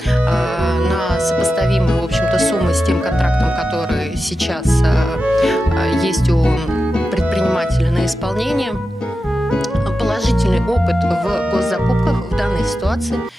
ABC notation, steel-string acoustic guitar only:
X:1
M:2/4
L:1/8
Q:"Swing" 1/4=117
K:E
V:1 name="Steel-string acoustic guitar"
z [B,DF] z [B,DF] | z [B,EG] z [B,EG] | z [CEA] z [CEA] | z [B,DF] z [B,DF] |
z [B,EG] z [B,EG] | z [CEA] z [CEA] | z [B,DF] z [B,DF] | z [B,EG] z [B,EG] |
[K:G#m] z [B,DG] z [B,DG] | z [CEG] z [CEG] | z [A,=D^E] z [A,DE] | z [A,D=G] z [A,DG] |
z [B,DG] z [B,DG] |]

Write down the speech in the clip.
э, на сопоставимые, в общем-то, суммы с тем контрактом, который сейчас э, есть у предпринимателя на исполнение. Положительный опыт в госзакупках в данной ситуации